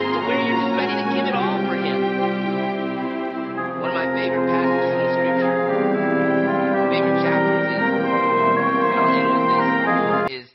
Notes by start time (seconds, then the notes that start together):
Already playing: G#1 G#2 G#3 C4 F4 G#4 C5 C6
0.05 G#4
0.22 A#1 A#2 A#3 C#4 F#4 A#4 A#5
0.41 A#3
0.48 C#4 F4 F#4 A#4
0.59 F#4
0.76 A#1 G#3 C#4 F#4 G#5
0.96 C#5
1.03 C#4 F#4 A#4
1.15 F#4
1.31 C2 C3 G3 C4 F4 G4 C5 G5
1.52 G3
1.60 C4 F4 G4 C5
1.71 F4
1.90 C2 G4
2.09 C5
2.17 C4 F4 G4 C5
2.28 G4
2.45 C2 C3 C4 E4 G4 C5
2.65 G3
2.73 C4 E4 G4 C5
2.83 E4
3.02 C2 G4
3.21 C5
3.29 C4 E4 G4 C5
3.41 G4
3.55 F1 F2 F3 C4 F4 G#4 G#5
3.76 C3
3.84 A#4 A#5
3.95 F4
4.11 G#4
4.29 C5
4.37 C5 C6
4.47 G#4
4.62 F2 A#4 G#5 A#5
4.82 C3
4.90 D#5
4.99 F4
5.15 G#4 F5
5.33 C5
5.42 G#4 G#5
5.51 G#4
5.68 E1 E2 G3 C4 G4 G5
5.87 E3
5.93 E4 E5
6.05 G4
6.22 C5 G5
6.40 G4
6.47 F4 F5
6.57 C5
6.73 E2 G3 C4 G4 E5 G5
6.92 E3
7.01 G#5
7.09 G4
7.25 A#4 C5 G5 A#5
7.44 G4
7.62 C5
7.78 E2 A#3 C4 A#4 G5 A#5
7.97 E3
8.04 C5 C6
8.15 G4
8.31 A#4 E5
8.48 C5
8.56 C#5 G5 C#6
8.66 A#4
8.82 E2 A#3 C4 C5 E5 C6
9.00 E3
9.16 G4
9.34 A#4 G5
9.51 C5
9.58 A#4 A#5
9.67 A#4
9.84 F1 F2 G#3 C4 F4 G#4 G#5
9.88 F5
10.03 C3
10.11 F4 F5
10.20 F4